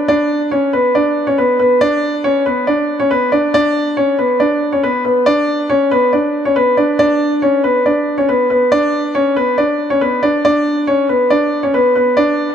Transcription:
0.08 0.49 D4 medium
0.08 0.49 D5 loud
0.51 0.71 C#4 medium
0.51 0.70 C#5 medium
0.73 0.92 B3 medium
0.73 0.92 B4 medium
0.95 1.26 D4 medium
0.95 1.25 D5 medium
1.27 1.37 C#4 medium
1.27 1.36 C#5 medium
1.38 1.57 B3 medium
1.38 1.57 B4 medium
1.59 1.79 B3 medium
1.59 1.78 B4 medium
1.81 2.22 D4 medium
1.81 2.22 D5 loud
2.24 2.44 C#4 medium
2.24 2.43 C#5 medium
2.46 2.65 B3 medium
2.46 2.65 B4 medium
2.67 2.98 D4 medium
2.67 2.98 D5 medium
3.00 3.10 C#4 medium
3.00 3.09 C#5 medium
3.11 3.30 B3 medium
3.11 3.30 B4 medium
3.32 3.51 D4 medium
3.32 3.51 D5 medium
3.54 3.95 D4 medium
3.54 3.95 D5 loud
3.97 4.16 C#4 medium
3.97 4.16 C#5 medium
4.19 4.38 B3 medium
4.19 4.37 B4 medium
4.40 4.71 D4 medium
4.40 4.70 D5 medium
4.72 4.82 C#4 medium
4.72 4.82 C#5 medium
4.83 5.03 B3 medium
4.83 5.02 B4 medium
5.05 5.24 B3 medium
5.05 5.24 B4 medium
5.26 5.67 D4 medium
5.26 5.67 D5 loud
5.70 5.89 C#4 medium
5.70 5.88 C#5 medium
5.91 6.11 B3 medium
5.91 6.10 B4 medium
6.13 6.44 D4 medium
6.13 6.43 D5 medium
6.45 6.55 C#4 medium
6.45 6.55 C#5 medium
6.56 6.75 B3 medium
6.56 6.75 B4 medium
6.77 6.97 D4 medium
6.77 6.96 D5 medium
6.99 7.40 D4 medium
6.99 7.40 D5 loud
7.42 7.62 C#4 medium
7.42 7.61 C#5 medium
7.64 7.83 B3 medium
7.64 7.83 B4 medium
7.86 8.16 D4 medium
7.86 8.16 D5 medium
8.18 8.28 C#4 medium
8.18 8.27 C#5 medium
8.29 8.48 B3 medium
8.29 8.48 B4 medium
8.50 8.69 B3 medium
8.50 8.69 B4 medium
8.72 9.13 D4 medium
8.72 9.12 D5 loud
9.15 9.34 C#4 medium
9.15 9.34 C#5 medium
9.36 9.56 B3 medium
9.36 9.55 B4 medium
9.58 9.89 D4 medium
9.58 9.88 D5 medium
9.90 10.00 C#4 medium
9.90 10.00 C#5 medium
10.01 10.21 B3 medium
10.01 10.20 B4 medium
10.23 10.42 D4 medium
10.23 10.42 D5 medium
10.45 10.86 D4 medium
10.45 10.85 D5 loud
10.87 11.07 C#4 medium
10.87 11.06 C#5 medium
11.09 11.29 B3 medium
11.09 11.28 B4 medium
11.30 11.61 D4 medium
11.30 11.61 D5 loud
11.63 11.73 C#4 medium
11.63 11.73 C#5 medium
11.74 11.93 B3 medium
11.74 11.93 B4 medium
11.95 12.15 B3 medium
11.95 12.14 B4 medium
12.17 12.54 D4 medium
12.17 12.54 D5 loud

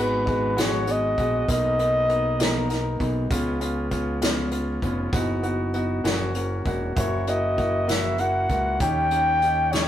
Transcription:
0.00 1.14 G#1 loud
0.00 0.21 G#3 medium
0.00 0.22 B3 medium
0.00 0.22 F#4 medium
0.00 0.62 B4 medium
0.26 0.52 G#3 medium
0.26 0.52 B3 medium
0.26 0.52 F#4 medium
0.26 kick medium
0.26 closed hi-hat soft
0.56 0.82 G#3 medium
0.56 0.82 B3 medium
0.56 0.82 F#4 loud
0.56 0.93 C#5 loud
0.56 snare medium
0.56 closed hi-hat medium
0.87 1.13 G#3 medium
0.87 1.13 B3 medium
0.87 1.13 F#4 medium
0.87 closed hi-hat soft
0.91 1.50 D#5 loud
1.18 1.46 A#1 medium
1.18 1.43 G#3 medium
1.18 1.44 B3 medium
1.18 1.44 F#4 medium
1.18 kick medium
1.18 closed hi-hat medium
1.48 2.96 B1 medium
1.48 1.74 A#3 medium
1.48 1.74 B3 medium
1.48 1.74 D#4 medium
1.48 kick loud
1.48 closed hi-hat medium
1.52 2.45 D#5 loud
1.79 2.04 A#3 medium
1.79 2.04 B3 medium
1.79 2.05 D#4 medium
1.79 closed hi-hat soft
2.09 2.35 A#3 medium
2.09 2.35 B3 medium
2.09 2.35 D#4 medium
2.09 closed hi-hat soft
2.39 2.65 A#3 medium
2.39 2.65 B3 medium
2.39 2.65 D#4 loud
2.39 3.09 A#4 medium
2.39 snare loud
2.39 closed hi-hat medium
2.70 2.95 A#3 medium
2.70 2.95 B3 medium
2.70 2.96 D#4 medium
2.70 snare soft
2.70 closed hi-hat soft
3.00 3.29 B1 medium
3.00 3.25 A#3 medium
3.00 3.26 B3 medium
3.00 3.26 D#4 medium
3.00 kick medium
3.00 closed hi-hat medium
3.31 4.78 C#2 loud
3.31 3.56 B3 medium
3.31 3.56 C#4 medium
3.31 3.56 F4 medium
3.31 kick loud
3.31 closed hi-hat medium
3.60 3.86 B3 medium
3.60 3.86 C#4 medium
3.60 3.87 F4 medium
3.60 closed hi-hat soft
3.91 4.17 B3 medium
3.91 4.17 C#4 medium
3.91 4.17 F4 medium
3.91 kick medium
3.91 closed hi-hat soft
4.22 4.47 B3 medium
4.22 4.47 C#4 medium
4.22 4.47 F4 medium
4.22 snare loud
4.22 closed hi-hat medium
4.51 4.77 B3 medium
4.51 4.78 C#4 medium
4.51 4.78 F4 medium
4.51 closed hi-hat soft
4.82 5.11 F1 medium
4.82 5.08 B3 medium
4.82 5.08 C#4 medium
4.82 5.08 F4 medium
4.82 kick medium
4.82 closed hi-hat soft
5.13 6.01 F#1 loud
5.13 5.39 B3 medium
5.13 5.39 D#4 medium
5.13 5.39 F#4 medium
5.13 kick loud
5.13 closed hi-hat medium
5.43 5.69 B3 medium
5.43 5.69 D#4 medium
5.43 5.69 F#4 medium
5.43 closed hi-hat soft
5.74 6.00 B3 medium
5.74 6.00 D#4 medium
5.74 6.00 F#4 medium
5.74 closed hi-hat soft
6.04 6.62 F#1 medium
6.04 6.30 A#3 medium
6.04 6.30 C#4 medium
6.04 6.30 F#4 loud
6.04 snare loud
6.04 closed hi-hat medium
6.35 6.61 A#3 medium
6.35 6.61 C#4 medium
6.35 6.61 F#4 medium
6.35 closed hi-hat soft
6.65 6.95 E1 medium
6.65 6.92 A#3 medium
6.65 6.92 C#4 medium
6.65 6.92 F#4 medium
6.65 kick medium
6.65 closed hi-hat medium
6.96 8.46 F#1 medium
6.96 7.22 A#3 medium
6.96 7.22 E4 medium
6.96 7.22 F#4 medium
6.96 7.30 C#5 medium
6.96 kick loud
6.96 closed hi-hat medium
7.27 7.53 A#3 medium
7.27 7.53 E4 medium
7.27 7.53 F#4 medium
7.27 7.91 D#5 loud
7.27 closed hi-hat soft
7.57 7.84 A#3 medium
7.57 7.84 E4 medium
7.57 7.84 F#4 medium
7.57 kick medium
7.57 closed hi-hat soft
7.87 8.14 A#3 medium
7.87 8.14 E4 medium
7.87 8.14 F#4 medium
7.87 8.22 E5 loud
7.87 snare medium
7.87 closed hi-hat medium
8.18 8.45 A#3 medium
8.18 8.45 E4 medium
8.18 8.45 F#4 medium
8.18 8.80 F#5 loud
8.18 closed hi-hat soft
8.49 8.78 C#2 medium
8.49 8.76 A#3 medium
8.49 8.76 E4 medium
8.49 8.76 F#4 medium
8.49 kick medium
8.49 closed hi-hat medium
8.80 9.88 D#2 medium
8.80 9.06 C#4 medium
8.80 9.06 D#4 medium
8.80 9.07 G4 medium
8.80 9.74 G5 loud
8.80 kick loud
8.80 closed hi-hat medium
9.11 9.37 C#4 medium
9.11 9.37 D#4 medium
9.11 9.37 G4 medium
9.11 closed hi-hat soft
9.42 9.68 C#4 medium
9.42 9.68 D#4 medium
9.42 9.68 G4 medium
9.42 closed hi-hat soft
9.72 9.88 C#4 medium
9.72 9.88 D#4 medium
9.72 9.88 G4 loud
9.72 9.88 C#5 loud
9.72 snare loud
9.72 closed hi-hat medium

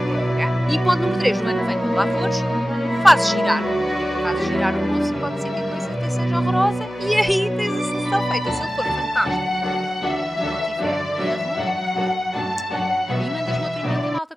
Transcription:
0.00 3.56 B1 soft
0.00 0.60 F#3 soft
0.00 0.13 D4 soft
0.00 0.59 B4 soft
0.00 0.59 D5 soft
0.13 0.64 E4 medium
0.63 1.00 F#3 soft
0.63 1.20 F#4 medium
0.63 1.38 B4 soft
0.63 1.37 D5 soft
1.02 1.38 G3 soft
1.20 1.39 G4 medium
1.38 2.84 A#3 soft
1.38 1.57 F#4 medium
1.38 2.81 A#4 soft
1.38 2.83 C#5 soft
1.57 1.75 E4 medium
1.75 1.93 D#4 medium
1.93 2.11 E4 medium
2.11 2.65 D#4 medium
2.66 2.84 C#4 medium
2.82 3.21 A#3 soft
2.82 3.59 E4 medium
2.82 3.57 A#4 medium
2.82 3.57 C#5 medium
3.22 3.59 G#3 medium
3.58 4.33 D2 medium
3.58 4.35 F#3 soft
3.58 4.37 F#4 medium
3.58 4.33 B4 medium
3.58 4.34 D5 medium
4.34 5.13 E2 medium
4.34 5.13 G3 medium
4.34 4.46 G4 medium
4.34 5.11 B4 soft
4.34 4.73 C#5 medium
4.46 4.55 F#4 medium
4.55 4.64 E4 medium
4.64 4.74 F#4 medium
4.73 5.13 D4 medium
4.73 5.13 D5 soft
5.12 5.93 F#1 medium
5.12 5.93 G3 soft
5.12 5.21 C#4 soft
5.12 5.94 A#4 soft
5.12 5.94 E5 soft
5.20 5.29 D4 soft
5.29 5.37 C#4 soft
5.38 5.46 D4 soft
5.47 5.55 C#4 soft
5.55 5.63 D4 soft
5.63 5.94 C#4 soft
5.93 8.22 B1 soft
5.93 8.25 F#3 soft
5.93 7.60 B3 soft
5.93 8.21 B4 soft
5.93 6.68 D5 soft
6.77 7.31 D5 soft
7.36 7.63 C#5 soft
7.64 8.03 D4 soft
7.64 8.03 D6 soft
7.92 8.46 D5 soft
8.06 8.46 B3 soft
8.06 8.46 B5 medium
8.45 8.55 D2 medium
8.45 8.55 F#3 soft
8.45 9.25 A3 medium
8.45 8.54 D4 soft
8.45 8.53 F#4 soft
8.45 8.53 A4 soft
8.45 9.25 A5 medium
8.84 8.94 D2 soft
8.84 8.93 F#3 soft
8.84 8.93 D4 soft
8.84 8.93 F#4 soft
8.84 8.92 A4 soft
9.25 9.33 D2 medium
9.25 10.03 F#3 medium
9.25 9.33 F#3 soft
9.25 9.33 D4 soft
9.25 9.33 F#4 soft
9.25 9.33 A4 soft
9.25 10.03 F#5 medium
9.63 9.72 D2 soft
9.63 9.71 F#3 soft
9.63 9.71 D4 soft
9.63 9.71 F#4 soft
9.63 9.72 A4 soft
10.02 10.10 D2 soft
10.02 10.79 E3 medium
10.02 10.10 F#3 soft
10.02 10.10 D4 soft
10.02 10.11 F#4 soft
10.02 10.11 A4 soft
10.02 10.82 E5 medium
10.40 10.50 D2 soft
10.40 10.49 F#3 soft
10.40 10.48 D4 soft
10.40 10.51 F#4 soft
10.40 10.51 A4 soft
10.79 10.88 F#2 medium
10.79 11.19 D3 medium
10.79 10.88 F#3 soft
10.79 10.87 D4 soft
10.79 10.89 F#4 soft
10.79 10.89 A4 soft
10.79 11.19 D5 medium
11.18 11.27 F#2 soft
11.18 11.58 E3 soft
11.18 11.26 F#3 soft
11.18 11.27 D4 soft
11.18 11.29 F#4 soft
11.18 11.29 A4 soft
11.18 11.57 E5 medium
11.57 11.65 F#2 medium
11.57 11.65 F#3 soft
11.57 12.33 F#3 medium
11.57 11.65 D4 soft
11.57 11.68 F#4 soft
11.57 11.67 A4 soft
11.57 12.35 F#5 medium
11.95 12.04 F#2 soft
11.95 12.03 F#3 soft
11.95 12.03 D4 soft
11.95 12.06 F#4 soft
11.95 12.05 A4 soft
12.33 12.42 F#2 medium
12.33 12.42 F#3 soft
12.33 12.71 A3 medium
12.33 12.42 D4 soft
12.33 12.42 F#4 soft
12.33 12.42 A4 soft
12.33 12.71 A5 medium
12.71 12.80 F#2 soft
12.71 13.08 F#3 medium
12.71 12.79 F#3 soft
12.71 12.79 D4 soft
12.71 12.80 F#4 soft
12.71 12.79 A4 soft
12.71 13.09 F#5 medium
13.08 13.17 B1 medium
13.08 13.82 E3 medium
13.08 13.17 F#3 soft
13.08 13.17 B3 soft
13.08 13.18 F#4 soft
13.08 13.17 B4 soft
13.08 13.84 E5 medium
13.46 13.54 B1 soft
13.46 13.55 F#3 soft
13.46 13.54 B3 soft
13.46 13.55 F#4 soft
13.46 13.55 B4 soft
13.83 13.92 B1 medium
13.83 14.18 D3 medium
13.83 13.92 F#3 soft
13.83 13.92 B3 soft
13.83 13.92 F#4 soft
13.83 13.92 B4 soft
13.83 14.18 D5 medium

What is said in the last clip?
pega. E ponto número 3. No ano que vem, quando lá fores, fazes girar, não é? Fazes girar o moço e pode ser que a coisa até seja horrorosa e aí tens a solução feita. Se ele for fantástico e não tiver um erro, aí mandas-me outro e-mail e a malta